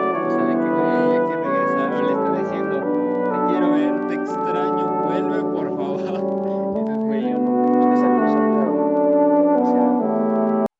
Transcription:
Already playing: tuba F#1, euphonium F#3, trombone section A3, french horn section F#4, flugelhorn D5
0.14 tuba G1, euphonium E3, trombone section B3, french horn section E4, flugelhorn C#5
0.57 flugelhorn B4
1.44 tuba A1, euphonium G3, trombone section B3, french horn section C#4, flugelhorn C#5
1.88 flugelhorn B4
2.13 trombone section C#4, flugelhorn A4
2.36 flugelhorn G4
2.81 tuba B1, euphonium F#3, french horn section D4, trombone section D4, flugelhorn B4
3.31 flugelhorn A4
3.55 flugelhorn F#4
3.77 flugelhorn G4
4.28 tuba A1, euphonium F#3, trombone section D4, french horn section F#4, flugelhorn A4
5.79 euphonium G3, trombone section C#4
6.75 euphonium A3
7.22 tuba D2, euphonium B3, trombone section D4, french horn section F#4, flugelhorn F#4
7.93 french horn section G4
8.18 euphonium A3
8.67 tuba F#2, euphonium D4, trombone section D4, flugelhorn D4, french horn section A4
9.34 french horn section B4
9.55 euphonium B3
9.99 tuba E2, euphonium A3, flugelhorn E4, trombone section G4, french horn section C#5

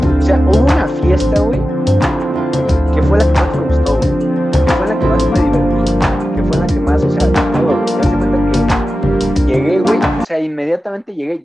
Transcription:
Already playing: analog synth pad D3 F3 C4
0.00 analog synth bass D2, nylon-string guitar C4 E4, kalimba D4, kick, open hi-hat, low conga, cabasa
0.04 nylon-string guitar F4 A4
0.20 kalimba A4, cabasa
0.37 kalimba D4
0.53 kalimba C5, open hi-hat, low conga, cabasa
0.69 kalimba D4, kick, clap, open hi-hat, cabasa
0.87 kalimba A4, cabasa
1.03 analog synth bass D2, kalimba D4, low conga
1.20 analog synth bass A1, kalimba C5, open hi-hat, cabasa
1.36 kalimba D4, kick, open hi-hat, cabasa
1.53 analog synth bass A1, kalimba A4, low conga, cabasa
1.69 kalimba D4
1.87 analog synth bass G2, kalimba C5, open hi-hat, cabasa
2.00 nylon-string guitar C4 E4 F4, kalimba D4, kick, clap, open hi-hat, low conga, cabasa
2.04 nylon-string guitar A4
2.20 kalimba A4, clap, cabasa
2.34 nylon-string guitar C4 E4 F4 A4, kalimba D4
2.53 kalimba C5, open hi-hat, low conga, cabasa
2.65 analog synth bass D2, nylon-string guitar C4 E4, kalimba D4, kick
2.69 nylon-string guitar F4 A4, open hi-hat, cabasa
2.86 kalimba A4, cabasa
3.02 kalimba D4, low conga
3.20 kalimba C5, open hi-hat, cabasa
3.35 kalimba D4, kick, clap, open hi-hat, cabasa
3.53 kalimba A4, low conga, cabasa
3.69 analog synth bass D2, kalimba D4
3.86 analog synth bass A1, kalimba C5, open hi-hat, cabasa
4.02 kalimba D4, kick, open hi-hat, low conga, cabasa
4.21 kalimba A4, cabasa
4.36 kalimba D4
4.53 analog synth bass D2, kalimba C5, clap, open hi-hat, low conga, cabasa
4.67 nylon-string guitar C4 E4 F4 A4, kalimba D4, kick, clap, open hi-hat, cabasa
4.87 kalimba A4, cabasa
5.00 analog synth bass A1, nylon-string guitar C4 E4 F4 A4, kalimba D4, low conga
5.20 kalimba C5, open hi-hat, cabasa
5.32 nylon-string guitar A#3 D4, kick, open hi-hat
5.36 analog synth bass G1, analog synth pad G3 A#3, kalimba D4, nylon-string guitar F4 A5, cabasa
5.53 kalimba G4, low conga, cabasa
5.71 kalimba D4
5.87 kalimba A#4, open hi-hat, cabasa
6.02 kalimba D4, kick, clap, open hi-hat, low conga, cabasa
6.20 kalimba G4, cabasa
6.36 analog synth bass G1, kalimba D4
6.53 analog synth bass D1, kalimba A#4, open hi-hat, low conga, cabasa
6.69 kalimba D4, kick, open hi-hat, cabasa
6.87 analog synth bass D2, kalimba G4, cabasa
7.02 kalimba D4, low conga
7.20 analog synth bass C2, kalimba A#4, open hi-hat, cabasa
7.35 nylon-string guitar A#3 D4 F4 A4, kalimba D4, kick, clap, open hi-hat, cabasa
7.54 kalimba G4, clap, low conga, cabasa
7.67 nylon-string guitar A#3 D4 F4 A4, kalimba D4
7.87 kalimba A#4, open hi-hat, cabasa
7.99 analog synth bass G1, nylon-string guitar A#3 D4, kalimba D4, kick, open hi-hat, low conga, cabasa
8.04 nylon-string guitar F4 A5
8.20 kalimba G4, cabasa
8.36 kalimba D4
8.54 kalimba A#4, open hi-hat, low conga, cabasa
8.69 kalimba D4, kick, clap, open hi-hat, cabasa
8.87 kalimba G4, cabasa
9.03 analog synth bass G1, kalimba D4, low conga
9.20 analog synth bass D1, kalimba A#4, open hi-hat, cabasa
9.36 analog synth bass C2, kalimba D4, kick, open hi-hat, cabasa
9.53 kalimba G4, low conga, cabasa
9.69 kalimba F4
9.85 nylon-string guitar A#3 D4 F4 A#4, kalimba G4, clap, open hi-hat, cabasa
10.02 kalimba D4, kick, clap, open hi-hat, low conga, cabasa
10.19 nylon-string guitar A#3 D4 F4, kalimba D4, cabasa

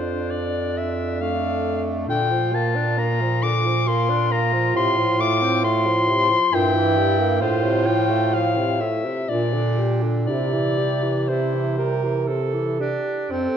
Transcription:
Already playing: bass clarinet F2, tenor saxophone D4, alto saxophone F4, soprano saxophone C5
0.31 soprano saxophone D5
0.77 soprano saxophone E5
1.21 tenor saxophone A3, alto saxophone D4, soprano saxophone F5
2.07 bass clarinet A#2, tenor saxophone D3, alto saxophone F4, soprano saxophone G5
2.30 tenor saxophone F3
2.52 tenor saxophone A#3, soprano saxophone A5
2.75 tenor saxophone D4
2.98 tenor saxophone A#3, soprano saxophone A#5
3.21 tenor saxophone F3
3.43 tenor saxophone D3, soprano saxophone D6
3.66 tenor saxophone F3
3.87 tenor saxophone A#3, soprano saxophone C6
4.09 tenor saxophone D4
4.31 tenor saxophone A#3, soprano saxophone A#5
4.53 tenor saxophone F3
4.74 bass clarinet A2, tenor saxophone C3, soprano saxophone C6
4.97 tenor saxophone F3
5.19 tenor saxophone A3, soprano saxophone D6
5.41 tenor saxophone C4
5.63 tenor saxophone A3, soprano saxophone C6
5.86 tenor saxophone F3
6.08 tenor saxophone C3
6.30 tenor saxophone F3
6.52 bass clarinet G2, tenor saxophone A#2, alto saxophone E4, soprano saxophone G5
6.75 tenor saxophone E3
6.97 tenor saxophone G3
7.19 tenor saxophone A#3
7.41 bass clarinet A2, tenor saxophone A2, alto saxophone F4, soprano saxophone C5
7.64 tenor saxophone C3
7.86 tenor saxophone F3, soprano saxophone G5
8.10 tenor saxophone A3
8.34 tenor saxophone F3, soprano saxophone F5
8.57 tenor saxophone C3
8.81 tenor saxophone A2, soprano saxophone E5
9.05 tenor saxophone C3
9.29 bass clarinet A#2, tenor saxophone A#2, alto saxophone D4, soprano saxophone D5
9.54 tenor saxophone D3
9.78 tenor saxophone G3
10.02 tenor saxophone D3
10.27 tenor saxophone C3, bass clarinet C3, alto saxophone E4, soprano saxophone D5
10.53 tenor saxophone E3
10.78 tenor saxophone G3
11.03 tenor saxophone E3
11.28 tenor saxophone C3, alto saxophone E4, soprano saxophone C5
11.54 tenor saxophone E3
11.78 tenor saxophone G3, alto saxophone A#4
12.04 tenor saxophone E3
12.28 tenor saxophone C3, alto saxophone A4
12.54 tenor saxophone E3
12.80 tenor saxophone D4, alto saxophone G4
13.31 bass clarinet F2, tenor saxophone C4, soprano saxophone A4, alto saxophone A4

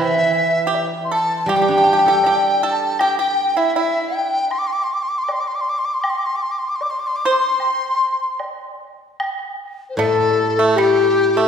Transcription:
Already playing: guzheng E3, pipa E4, dizi E5
0.00 dizi E5
0.66 pipa G4, dizi G5
0.74 low woodblock
1.04 dizi C6
1.11 pipa A4, dizi A5
1.42 guzheng G3, dizi A5
1.48 pipa G4, dizi G5, high woodblock
1.56 pipa G4
1.62 pipa G4
1.68 guzheng D4, pipa G4
1.78 pipa G4
1.84 pipa G4, guzheng G4
1.93 pipa G4
1.99 pipa G4
2.06 pipa G4, guzheng A4
2.23 pipa G4, guzheng D5, dizi G5, high woodblock, low woodblock
2.63 pipa A4, dizi A5
2.99 pipa G4, dizi G5, high woodblock
3.18 pipa G4, dizi G5
3.57 pipa E4, dizi E5
3.76 pipa E4, dizi E5, low woodblock
4.13 dizi G5
4.22 pipa D4
4.51 dizi C6, high woodblock
4.59 dizi D6
4.67 dizi C6
4.73 dizi D6
4.84 dizi C6
4.93 dizi D6
5.02 dizi C6
5.09 dizi D6
5.18 dizi C6
5.24 dizi D6
5.28 dizi C6, high woodblock, low woodblock
5.40 dizi D6
5.48 dizi C6
5.55 dizi D6
5.61 dizi C6
5.69 dizi D6
5.79 dizi C6
5.85 dizi D6
5.94 dizi C6
6.01 dizi D6, high woodblock
6.10 dizi C6
6.18 dizi D6
6.26 dizi C6
6.36 dizi D6
6.42 dizi C6
6.51 dizi D6
6.59 dizi C6
6.69 dizi D6
6.76 dizi C6
6.81 dizi D6, low woodblock
6.90 dizi C6
7.00 dizi D6
7.07 dizi C6
7.16 dizi D6
7.25 pipa C5, dizi C6
7.60 high woodblock
8.39 high woodblock, low woodblock
9.20 high woodblock
9.89 dizi C5
9.96 guzheng A2, pipa A3, dizi A4, low woodblock
10.34 pipa G3
10.56 pipa A3, dizi A4
10.69 dizi A4
10.76 pipa G3, dizi G4, high woodblock
11.36 pipa A3, dizi A4

